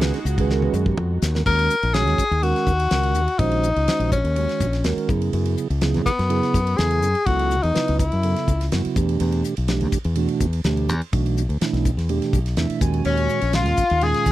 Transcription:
Already playing: C#2 D#3 G#3 B3 C#4 D#4 F#4 G#4
0.01 B4, snare, ride
0.14 D#4, snare, ride
0.25 C#2 F#4, hi-hat pedal
0.38 D#3 G#3 C#4 F#4 G#4 B4, kick, ride
0.50 A#4, snare
0.62 B4, high tom
0.73 F#2 G#4, hi-hat pedal
0.86 G4, kick
0.97 F2 F#4, mid tom
1.22 D#2, snare, hi-hat pedal
1.35 D#3 G#3 C#4 F#4 A#4, snare
1.45 D#2 D#3 G#3 C#4 F#4 A#4, kick, crash
1.59 ride
1.70 hi-hat pedal
1.83 A#1, ride
1.93 D#3 G#3 C#4 F#4 G#4 C#5, snare, ride
2.07 D#2, snare, ride
2.18 kick, hi-hat pedal
2.31 D#2, ride
2.42 D#3 G#3 C#4 F#4 A#4, ride
2.56 snare, ride
2.67 D#2, kick, hi-hat pedal
2.80 ride
2.91 C#2 D#3 G#3 C#4 F#4 A#4, snare, ride
3.03 ride
3.14 D#2, hi-hat pedal
3.28 ride
3.39 A#1 D#3 G#3 C#4 D#4 F#4 C5, kick, ride
3.51 ride
3.63 hi-hat pedal
3.76 C#2, ride
3.87 D#3 G#3 C#4 F#4 C5, muted fingered electric bass stroke, snare, ride
4.00 A#1, ride
4.12 C#4, kick, hi-hat pedal
4.24 D#2, ride
4.36 D#3 G#3 C#4 F#4 C#5, ride
4.49 snare, ride
4.60 A#1, kick, hi-hat pedal
4.73 snare, ride
4.84 D#2 D#3 G#3 C#4 F#4 A#4, snare, ride
4.97 muted fingered electric bass stroke, ride
5.08 F#2 C#3 F#3 B3 E4 G#4, kick, hi-hat pedal
5.22 ride
5.33 F#2, ride
5.45 ride
5.57 hi-hat pedal
5.70 C#2, ride
5.81 C#3 F#3 B3 E4 G#4, snare, ride
5.94 F#2, snare, ride
6.06 B3, muted fingered electric bass stroke, kick, hi-hat pedal
6.19 F#2, snare, ride
6.29 C#3 F#3 B3 E4 G#4, ride
6.43 snare, ride
6.54 F#2, kick, hi-hat pedal
6.67 ride
6.77 E2 C#3 F#3 B3 E4 G#4 A4, snare, ride
6.91 ride
7.02 F#2, hi-hat pedal
7.15 ride
7.26 C#2 C#3 F#3 B3 E4 F#4 A4, kick, ride
7.39 ride
7.51 hi-hat pedal
7.63 E2 D#4, ride
7.73 C#3 F#3 B3 E4 B4, muted fingered electric bass stroke, snare, ride
7.88 C#2, ride
7.99 E4, kick, hi-hat pedal
8.12 F#2, ride
8.23 C#3 F#3 B3 E4 A4, ride
8.36 snare, ride
8.48 C#2, kick, hi-hat pedal
8.61 snare, ride
8.72 F#2 C#3 F#3 B3 E4 F#4, snare, ride
8.85 muted fingered electric bass stroke, ride
8.96 E2 B2 E3 A3 D4 G4, kick, hi-hat pedal
9.09 ride
9.20 E2, ride
9.32 ride
9.44 hi-hat pedal
9.57 B1, ride
9.68 B2 E3 A3 D4 G4, snare, ride
9.81 E2, ride
9.92 kick, hi-hat pedal
10.04 E2, ride
10.16 B2 E3 A3 D4 F#4, ride
10.28 ride
10.40 E2, kick, hi-hat pedal
10.53 ride
10.64 D2 B2 E3 A3 D4 G4, snare, ride
10.77 ride
10.89 E2, hi-hat pedal
11.01 ride
11.12 B1 B2 E3 A3 D4 F#4, kick, ride
11.26 ride
11.37 hi-hat pedal
11.49 D2, ride
11.61 B2 E3 A3 D4 E4, muted fingered electric bass stroke, snare, ride
11.73 B1, snare, ride
11.85 kick, hi-hat pedal
11.97 E2, snare, ride
12.09 B2 E3 A3 D4 G4, ride
12.22 snare, ride
12.33 B1, kick, hi-hat pedal
12.46 snare, ride
12.57 E2 B2 E3 A3 D4 E4 E5, snare, ride
12.70 muted fingered electric bass stroke, ride
12.81 D#2 A#2 D#3 G#3 C#4 F#4 G#5, kick, hi-hat pedal
12.93 ride
13.05 D#2 C#4, ride
13.17 ride
13.29 hi-hat pedal
13.41 A#1, ride
13.53 A#2 D#3 G#3 C#4 F4, snare, ride
13.66 D#2, snare, ride
13.77 kick, hi-hat pedal
13.90 D#2, ride
14.01 A#2 D#3 G#3 C#4 F4 G#4, ride
14.05 G#4
14.14 snare, ride
14.26 D#2, kick, hi-hat pedal

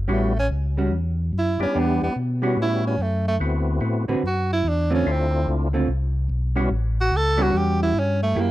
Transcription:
0.08 A1 G3 B3 C#4 E4 F#4
0.12 A3
0.39 C#4
0.51 C#2
0.77 G3 C#4 F#4
0.91 E2
1.33 F#2
1.38 E4
1.59 F#2 G3 B3 C#4 D4 E4 G4
1.75 E2 E3 B3 D4 G4
1.79 B3
2.02 E2 B3
2.16 B2
2.42 G3 B3 C#4 E4 F#4
2.57 A2
2.62 E4
2.87 C#4
2.99 F#2 A3
3.28 A3
3.40 D2 A3 B3 C4 E4 F#4
3.81 A2 A3 B3 C4 E4 F#4
4.08 A2 D3 C4 F#4 B4
4.23 F#2 F#4
4.53 E4
4.64 E2
4.68 D4
4.90 D3 A3 C4 F4
4.94 C#4
5.06 D2 A3 C4 D4 E4 F4
5.11 C4
5.47 C#2
5.73 D3 A3 C4 F4
5.88 C2
6.29 B1
6.56 G3 B3 C#4 E4 F#4
6.71 A1
7.01 F#4
7.11 C#2
7.16 A4
7.37 G3 B3 C#4 E4 F#4
7.42 F#4
7.53 E2
7.57 G4
7.82 E4
7.94 G2
7.99 C#4
8.23 A3
8.35 F#2 F#3 A#3 E4 G4
8.41 A#3

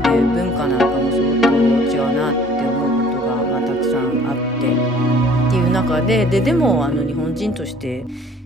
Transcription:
Already playing: F#4
0.04 A#3 C#4 F#4 A#4
0.80 A#3 C#4 F#4 C#5
1.43 A#3 C#4 F#4 A#4
4.08 B2 B3 C#4 D#4

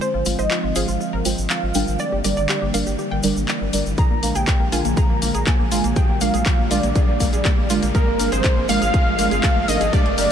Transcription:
Already playing: G#3 C4 F4 C5 G#5, riser
0.01 F3 C5, shaker
0.14 G#1 F4
0.25 G#1 G#3 F4 C5 F5, open hi-hat, shaker
0.39 G#1 C5 D#5, shaker
0.51 F4, clap, shaker
0.64 G#1 F4
0.75 G#1 G#3 F4 G#4 C5 F5, open hi-hat, shaker
0.88 G#1 F4, shaker
1.00 F4, shaker
1.13 G#1 A#4
1.25 G#1 G#3 F4 C5 G5, open hi-hat, shaker
1.38 G#1, shaker
1.50 F5, clap, shaker
1.63 G#1
1.74 G#1 G3 D4 A#4 G5, open hi-hat, shaker
1.87 G#1, shaker
1.99 D3 G3 A#3 D5, shaker
2.12 G1 G4
2.24 G1 G3 D4 G4 A#4 D5, open hi-hat, shaker
2.37 G1 D5, shaker
2.49 G4, clap, shaker
2.62 G1 G4
2.74 G1 G3 D4 A#4 D5 F5, open hi-hat, shaker
2.86 G1 G4, shaker
2.98 G4, shaker
3.11 G#1 G5
3.23 G1 G3 D4 A#4 D5, open hi-hat, shaker
3.36 G#1, shaker
3.48 clap, shaker
3.61 G1
3.73 G1 G3 D4 A#4 D5, open hi-hat, shaker
3.86 G1, shaker
3.98 G#3 A#3 G#4 A#5, kick, closed hi-hat, shaker
4.11 A#1 A#3
4.23 A#1 G#3 A#3 D4 A#4 F5, open hi-hat, shaker
4.35 A#1 G#4 G5, closed hi-hat, shaker
4.47 A#3, kick, clap, closed hi-hat, shaker
4.60 A#1 A#3
4.72 A#1 G#3 D4 F4 A#4 F5 G#5, open hi-hat, shaker
4.85 A#1 A#3, closed hi-hat, shaker
4.97 G#4 A#5, kick, closed hi-hat, shaker
5.10 A#1 A#3
5.22 A#1 G#3 A#3 D4 A#4 F5, open hi-hat, shaker
5.34 A#1 G#4, closed hi-hat, shaker
5.46 A#3 G#5, kick, clap, closed hi-hat, shaker
5.59 A#1 A#3
5.71 G#1 G#3 D4 F4 A#4 F5, open hi-hat, shaker
5.84 A#1 A#3, closed hi-hat, shaker
5.96 G3 G#4 G5, kick, closed hi-hat, shaker
6.09 A#1 A#3
6.21 A#1 G#3 A#3 D4 A#4 F5, open hi-hat, shaker
6.34 A#1 G#4, closed hi-hat, shaker
6.46 A#3, kick, clap, closed hi-hat, shaker
6.59 A#1 A#3
6.71 A#1 G#3 D4 F4 A#4 D5 F5, open hi-hat, shaker
6.83 A#1 A#3, closed hi-hat, shaker
6.95 G#4, kick, closed hi-hat, shaker
7.08 A#1 A#3
7.20 A#1 G#3 A#3 D4 A#4 F5, kick, open hi-hat, shaker
7.33 A#1 G#4, closed hi-hat, shaker
7.45 A#3, kick, clap, closed hi-hat, shaker
7.58 A#1 A#3
7.70 G#1 G#3 D4 F4 A#4 F5, open hi-hat, shaker
7.83 A#1 A#3, closed hi-hat, shaker
7.95 F3 G#3 C4 G#4 A#4, kick, closed hi-hat, shaker
8.07 G#1 A#3
8.19 G#1 G#3 A#3 D4 A#4 F5, open hi-hat, shaker
8.32 G#1 G#4 C5, closed hi-hat, shaker
8.44 G#4, kick, clap, closed hi-hat, shaker
8.57 G#1 A#3
8.69 G#1 G#3 A#3 D4 A#4 F5, open hi-hat, shaker
8.82 G#1 G#4, closed hi-hat, shaker
8.94 G#4, kick, closed hi-hat, shaker
9.06 G#1 A#3
9.19 G#1 G#3 A#3 D4 A#4 F5, open hi-hat, shaker
9.31 G#1 G#4, closed hi-hat, shaker
9.43 G#4, kick, clap, closed hi-hat, shaker
9.56 G#1 A#3
9.68 G#1 G#3 A#3 D4 A#4 D#5 F5, open hi-hat, shaker
9.81 G#1 G#4, closed hi-hat, shaker
9.93 D3 G3 A#3 D4 G4 A#4 D5 F5, kick, closed hi-hat, shaker
10.06 G1 A#3, closed hi-hat
10.18 G1 G3 D4 G4 A#4 F5, open hi-hat, shaker

